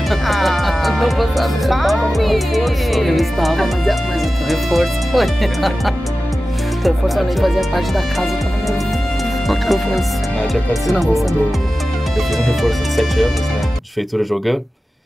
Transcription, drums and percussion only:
0.06 kick loud
0.06 closed hi-hat soft
0.32 closed hi-hat medium
0.45 closed hi-hat soft
0.59 kick loud
0.59 closed hi-hat soft
0.85 closed hi-hat medium
1.11 kick loud
1.11 closed hi-hat soft
1.37 closed hi-hat medium
1.63 kick loud
1.63 closed hi-hat soft
1.89 closed hi-hat medium
2.15 kick loud
2.15 closed hi-hat soft
2.41 closed hi-hat medium
2.54 closed hi-hat soft
2.67 kick loud
2.67 closed hi-hat soft
2.93 closed hi-hat medium
3.19 kick loud
3.19 closed hi-hat soft
3.45 closed hi-hat medium
3.71 kick loud
3.71 closed hi-hat soft
3.97 closed hi-hat medium
4.24 kick loud
4.24 closed hi-hat soft
4.50 closed hi-hat medium
4.63 closed hi-hat soft
4.76 kick loud
4.76 closed hi-hat soft
5.02 closed hi-hat medium
5.28 kick loud
5.28 closed hi-hat soft
5.54 closed hi-hat medium
5.80 kick loud
5.80 closed hi-hat soft
6.06 closed hi-hat medium
6.33 kick loud
6.33 closed hi-hat soft
6.59 closed hi-hat medium
6.72 closed hi-hat soft
6.85 kick loud
6.85 closed hi-hat soft
7.11 closed hi-hat medium
7.37 kick loud
7.37 closed hi-hat soft
7.63 closed hi-hat medium
7.89 kick loud
7.89 closed hi-hat soft
8.15 closed hi-hat medium
8.41 kick loud
8.41 closed hi-hat soft
8.67 closed hi-hat medium
8.80 closed hi-hat soft
8.93 kick loud
8.93 closed hi-hat soft
9.19 closed hi-hat medium
9.45 kick loud
9.45 closed hi-hat soft
9.72 closed hi-hat medium
9.98 kick loud
9.98 closed hi-hat soft
10.24 closed hi-hat medium
10.50 kick loud
10.50 closed hi-hat soft
10.76 closed hi-hat medium
10.89 closed hi-hat soft
11.02 kick loud
11.02 closed hi-hat soft
11.28 closed hi-hat medium
11.54 kick loud
11.54 closed hi-hat soft
11.80 closed hi-hat medium
12.06 kick loud
12.06 closed hi-hat soft
12.33 closed hi-hat medium
12.59 kick loud
12.59 closed hi-hat soft
12.85 closed hi-hat medium
12.98 closed hi-hat soft
13.11 kick loud
13.11 closed hi-hat soft
13.37 closed hi-hat medium
13.63 kick loud
13.63 closed hi-hat soft

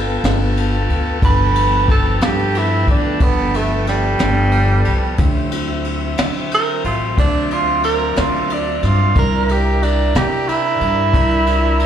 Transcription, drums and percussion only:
0.24 snare loud
0.24 ride medium
0.57 ride medium
0.90 ride medium
1.22 kick loud
1.22 ride medium
1.55 ride medium
1.88 kick medium
1.88 ride medium
2.21 snare loud
2.21 ride medium
2.55 ride medium
2.87 kick medium
2.87 ride medium
3.20 kick medium
3.20 ride medium
3.54 ride medium
3.87 snare soft
3.87 ride medium
4.19 snare loud
4.19 ride medium
4.52 ride medium
4.85 ride medium
5.18 kick loud
5.18 ride medium
5.51 ride medium
5.84 ride medium
6.18 snare loud
6.18 ride medium
6.51 ride medium
6.84 ride medium
7.18 kick medium
7.18 ride medium
7.51 ride medium
7.84 ride medium
8.16 snare medium
8.16 ride medium
8.50 ride medium
8.82 snare soft
8.82 ride medium
9.16 kick medium
9.16 ride medium
9.49 ride medium
9.82 ride medium
10.15 snare loud
10.15 ride medium
10.49 ride medium
10.81 ride medium
11.14 kick medium
11.14 ride medium
11.47 ride medium
11.80 ride medium

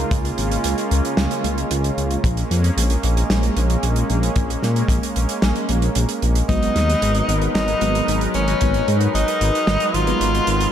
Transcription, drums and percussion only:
0.11 kick loud
0.11 closed hi-hat medium
0.25 closed hi-hat soft
0.38 closed hi-hat medium
0.51 closed hi-hat medium
0.64 closed hi-hat loud
0.78 closed hi-hat soft
0.91 closed hi-hat medium
1.05 closed hi-hat soft
1.17 snare loud
1.17 closed hi-hat medium
1.31 closed hi-hat medium
1.44 closed hi-hat medium
1.58 closed hi-hat medium
1.71 closed hi-hat loud
1.84 closed hi-hat medium
1.98 closed hi-hat soft
2.11 closed hi-hat soft
2.24 kick loud
2.24 closed hi-hat medium
2.37 closed hi-hat soft
2.51 closed hi-hat medium
2.64 closed hi-hat medium
2.78 closed hi-hat loud
2.90 closed hi-hat medium
3.03 closed hi-hat medium
3.17 closed hi-hat medium
3.30 snare loud
3.30 closed hi-hat loud
3.43 closed hi-hat medium
3.57 closed hi-hat medium
3.70 closed hi-hat soft
3.83 closed hi-hat medium
3.96 closed hi-hat medium
4.10 closed hi-hat medium
4.23 closed hi-hat medium
4.36 kick loud
4.36 closed hi-hat medium
4.50 closed hi-hat medium
4.62 snare soft
4.62 closed hi-hat medium
4.76 closed hi-hat soft
4.88 kick loud
4.88 closed hi-hat medium
5.03 closed hi-hat medium
5.16 closed hi-hat medium
5.29 closed hi-hat medium
5.42 snare loud
5.42 closed hi-hat loud
5.55 closed hi-hat soft
5.69 closed hi-hat medium
5.82 closed hi-hat medium
5.95 closed hi-hat loud
6.09 closed hi-hat medium
6.22 closed hi-hat soft
6.35 closed hi-hat medium
6.49 kick loud
6.49 closed hi-hat medium
6.63 closed hi-hat medium
6.76 snare soft
6.76 closed hi-hat medium
6.89 closed hi-hat medium
7.02 closed hi-hat medium
7.15 closed hi-hat soft
7.29 closed hi-hat medium
7.42 closed hi-hat soft
7.55 snare loud
7.55 closed hi-hat medium
7.68 closed hi-hat medium
7.81 closed hi-hat medium
7.95 closed hi-hat soft
8.08 closed hi-hat loud
8.21 closed hi-hat medium
8.34 closed hi-hat medium
8.48 closed hi-hat medium
8.61 kick loud
8.61 closed hi-hat medium
8.74 closed hi-hat medium
8.88 closed hi-hat medium
9.01 closed hi-hat soft
9.15 closed hi-hat medium
9.28 closed hi-hat medium
9.41 closed hi-hat medium
9.55 closed hi-hat soft
9.67 snare loud
9.67 closed hi-hat medium
9.80 closed hi-hat medium
9.94 closed hi-hat medium
10.07 closed hi-hat soft
10.21 closed hi-hat medium
10.35 closed hi-hat medium
10.47 closed hi-hat medium
10.61 closed hi-hat medium

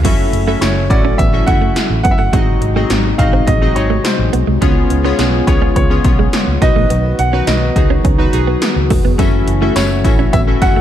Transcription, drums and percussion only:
0.05 kick loud
0.05 closed hi-hat loud
0.05 crash loud
0.33 closed hi-hat medium
0.62 snare loud
0.62 closed hi-hat medium
0.62 tambourine medium
0.90 kick medium
0.90 closed hi-hat medium
1.19 kick medium
1.19 closed hi-hat loud
1.48 kick loud
1.48 closed hi-hat medium
1.76 snare loud
1.76 closed hi-hat medium
1.76 tambourine medium
2.05 kick medium
2.05 closed hi-hat medium
2.33 kick loud
2.33 closed hi-hat loud
2.62 closed hi-hat medium
2.90 snare loud
2.90 closed hi-hat medium
2.90 tambourine medium
3.19 kick loud
3.19 closed hi-hat medium
3.48 kick medium
3.48 closed hi-hat loud
3.76 closed hi-hat medium
4.05 snare loud
4.05 closed hi-hat medium
4.05 tambourine medium
4.33 closed hi-hat medium
4.62 kick loud
4.62 closed hi-hat loud
4.90 closed hi-hat medium
5.19 snare loud
5.19 closed hi-hat medium
5.19 tambourine medium
5.47 kick medium
5.47 closed hi-hat medium
5.76 kick medium
5.76 closed hi-hat medium
6.04 kick loud
6.04 closed hi-hat medium
6.33 snare loud
6.33 closed hi-hat medium
6.33 tambourine medium
6.62 kick loud
6.62 closed hi-hat medium
6.90 closed hi-hat loud
7.19 closed hi-hat medium
7.47 snare loud
7.47 closed hi-hat medium
7.47 tambourine medium
7.76 kick medium
7.76 closed hi-hat medium
8.05 kick medium
8.05 closed hi-hat medium
8.33 closed hi-hat medium
8.62 snare loud
8.62 closed hi-hat medium
8.62 tambourine medium
8.90 kick medium
8.90 open hi-hat medium
9.19 kick loud
9.19 closed hi-hat loud
9.19 tambourine medium
9.48 closed hi-hat medium
9.76 snare loud
9.76 closed hi-hat medium
9.76 tambourine medium
10.05 kick medium
10.05 closed hi-hat medium
10.05 tambourine medium
10.33 kick medium
10.33 closed hi-hat medium
10.33 tambourine soft
10.62 kick loud
10.62 closed hi-hat medium
10.62 tambourine soft

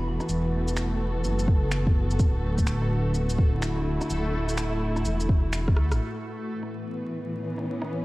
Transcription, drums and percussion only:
0.20 cross-stick medium
0.20 shaker soft
0.29 shaker soft
0.68 shaker soft
0.77 finger snap loud
0.77 shaker medium
1.24 shaker medium
1.39 shaker soft
1.48 kick medium
1.72 finger snap loud
1.72 shaker medium
1.87 kick loud
2.11 shaker soft
2.19 kick loud
2.19 shaker medium
2.58 kick medium
2.58 shaker medium
2.67 finger snap loud
2.67 shaker medium
2.82 cross-stick soft
3.14 shaker medium
3.30 shaker medium
3.39 kick medium
3.62 finger snap loud
3.62 shaker medium
3.77 cross-stick soft
4.01 cross-stick medium
4.01 shaker soft
4.10 shaker medium
4.49 shaker medium
4.57 finger snap loud
4.57 shaker medium
4.73 cross-stick soft
4.96 cross-stick medium
4.96 shaker soft
5.05 shaker medium
5.20 shaker medium
5.29 kick loud
5.53 finger snap loud
5.53 shaker medium
5.68 kick loud
5.68 cross-stick medium
5.76 cross-stick medium
5.91 cross-stick medium
5.91 shaker soft
6.63 cross-stick soft
7.58 cross-stick soft
7.82 cross-stick medium

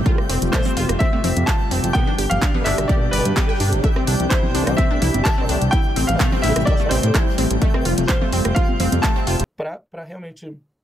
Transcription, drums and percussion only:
0.06 kick loud
0.06 closed hi-hat soft
0.18 cross-stick medium
0.30 open hi-hat loud
0.42 closed hi-hat medium
0.42 low conga medium
0.53 kick loud
0.53 clap loud
0.53 closed hi-hat medium
0.65 high conga medium
0.65 low conga medium
0.77 open hi-hat loud
0.89 cross-stick medium
0.89 closed hi-hat medium
1.00 kick loud
1.00 closed hi-hat soft
1.13 high conga medium
1.24 open hi-hat loud
1.24 low conga loud
1.37 closed hi-hat medium
1.37 high conga medium
1.48 kick loud
1.48 clap loud
1.48 closed hi-hat medium
1.71 open hi-hat loud
1.84 closed hi-hat medium
1.95 kick loud
1.95 closed hi-hat soft
2.19 open hi-hat loud
2.31 closed hi-hat medium
2.31 low conga medium
2.42 kick loud
2.42 clap loud
2.42 closed hi-hat medium
2.55 high conga medium
2.55 low conga medium
2.66 clap medium
2.66 open hi-hat loud
2.78 cross-stick medium
2.78 closed hi-hat medium
2.89 kick loud
2.89 closed hi-hat soft
3.13 open hi-hat loud
3.25 closed hi-hat medium
3.37 kick loud
3.37 clap loud
3.37 closed hi-hat soft
3.37 high conga medium
3.60 open hi-hat loud
3.73 closed hi-hat medium
3.84 kick loud
3.84 closed hi-hat soft
3.96 cross-stick medium
4.07 open hi-hat loud
4.20 closed hi-hat medium
4.20 low conga medium
4.31 kick loud
4.31 clap loud
4.31 closed hi-hat medium
4.43 high conga medium
4.43 low conga medium
4.55 open hi-hat loud
4.67 cross-stick medium
4.67 closed hi-hat medium
4.78 kick loud
4.78 closed hi-hat soft
4.91 high conga medium
5.02 open hi-hat loud
5.02 low conga medium
5.14 closed hi-hat medium
5.14 high conga medium
5.25 kick loud
5.25 clap loud
5.25 closed hi-hat soft
5.49 open hi-hat loud
5.62 closed hi-hat medium
5.73 kick loud
5.73 closed hi-hat soft
5.96 open hi-hat loud
6.09 closed hi-hat medium
6.09 low conga medium
6.20 kick loud
6.20 clap loud
6.20 closed hi-hat medium
6.32 high conga medium
6.32 low conga medium
6.44 open hi-hat loud
6.56 cross-stick medium
6.56 closed hi-hat medium
6.67 kick loud
6.67 closed hi-hat medium
6.91 open hi-hat loud
7.03 closed hi-hat medium
7.14 kick loud
7.14 clap loud
7.14 closed hi-hat medium
7.38 open hi-hat loud
7.51 closed hi-hat medium
7.62 kick loud
7.62 closed hi-hat medium
7.74 cross-stick medium
7.85 open hi-hat loud
7.98 closed hi-hat medium
7.98 low conga medium
8.09 kick loud
8.09 clap loud
8.09 closed hi-hat medium
8.21 high conga medium
8.21 low conga medium
8.33 open hi-hat loud
8.45 cross-stick medium
8.45 closed hi-hat medium
8.56 kick loud
8.56 closed hi-hat medium
8.69 high conga medium
8.80 open hi-hat loud
8.80 low conga medium
8.92 closed hi-hat medium
8.92 high conga medium
9.03 kick loud
9.03 clap loud
9.03 closed hi-hat medium
9.27 open hi-hat loud
9.40 closed hi-hat medium

